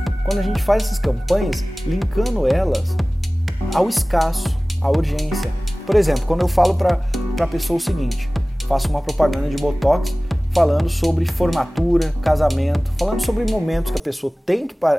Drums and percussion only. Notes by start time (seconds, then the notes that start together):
0.07 kick
0.31 open hi-hat
0.55 kick
0.80 open hi-hat
1.04 kick
1.28 open hi-hat
1.53 finger snap, kick
1.77 open hi-hat
2.02 kick
2.26 open hi-hat
2.50 kick
2.75 open hi-hat
2.99 kick
3.24 open hi-hat
3.48 finger snap, kick
3.72 open hi-hat
3.97 kick
4.21 open hi-hat
4.46 kick
4.70 open hi-hat
4.94 kick
5.19 open hi-hat
5.43 finger snap, kick
5.68 open hi-hat
5.92 kick
6.16 open hi-hat
6.41 kick
6.65 open hi-hat
6.89 kick
7.14 open hi-hat
7.38 finger snap, kick
7.63 open hi-hat
7.87 kick
8.11 open hi-hat
8.36 kick
8.60 open hi-hat
8.85 kick
9.09 open hi-hat
9.33 finger snap, kick
9.58 open hi-hat
9.82 kick
10.07 open hi-hat
10.31 kick
10.55 open hi-hat
10.80 kick
11.04 open hi-hat
11.28 finger snap, kick
11.53 open hi-hat
11.77 kick
12.02 open hi-hat
12.26 kick
12.50 open hi-hat
12.75 kick
12.99 open hi-hat
13.24 finger snap, kick
13.48 open hi-hat
13.97 open hi-hat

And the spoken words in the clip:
quando a gente faz essas campanhas linkando elas ao escasso, à urgência. Por exemplo, quando eu falo para a pessoa o seguinte, faço uma propaganda de Botox falando sobre formatura, casamento, falando sobre momentos que a pessoa tem que,